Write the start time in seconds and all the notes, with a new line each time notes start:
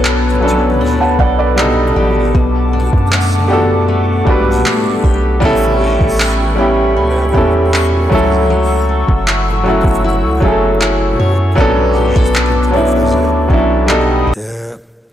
Already playing: B1 F#3 B3 C#4 D4 A4 B4 C#5 B5
0.04 D4, clap
0.40 F#3 B3 C#4 D4 A4
0.45 A4
0.81 D2 D4
1.00 F#5 A5
1.19 B1 A4 D5 F#5, kick
1.39 B4 D5
1.56 B2 G3 B3 D4 D#4 A4 D5 A5, clap
1.61 A4
1.96 A1 G4
2.35 B1 B2 F#5 D6, kick
2.73 D4
2.93 F#2, kick
3.12 A3, clap
3.48 B3 D4 F#4 G4
3.53 A4
3.88 A3
4.25 B1 G3 B3 D4 F#4, kick
4.30 B4
4.65 A3, clap
5.04 B1 G4, kick
5.40 A1 G3 A3 B3 C#4 E4 G5 B5 C#6, kick
5.45 A4
5.81 G4
6.01 A1, kick
6.20 C#4, clap
6.55 G3 B3 C#4 E4 G4
6.60 G4
6.96 C#2 C#4
7.32 E2 G3 B3 C#4 E4 G4, kick
7.37 A4
7.73 C#4, clap
8.10 C#2 F#3 A3 C#4 E4 F#5 E6, kick
8.15 A4
8.50 F#3
8.89 A4
9.08 F#1, kick
9.27 E4, clap
9.64 F#3 A3 C#4 E4 A4
9.68 F#4
9.84 F#1, kick
10.04 E4
10.24 C#2
10.40 F#1 F#3 A3 C#4 E4 A4, kick
10.45 G#4
10.52 A4
10.81 E4, clap
11.19 F#2 C#5
11.55 B1 F#3 B3 C#4 D4 B4 A5 D6, kick
11.60 A4
11.96 G4
12.16 B1 A4, kick
12.35 D4, clap
12.71 F#3 B3 C#4 D4 A4
12.76 E4
13.12 D2 D4
13.48 B1 F#3 B3 C#4 D4 A4, kick
13.53 E4
13.86 B2 G3 B3 D4 D#4 A4 G5 B5 D#6, clap
13.91 A4
14.27 A1 G4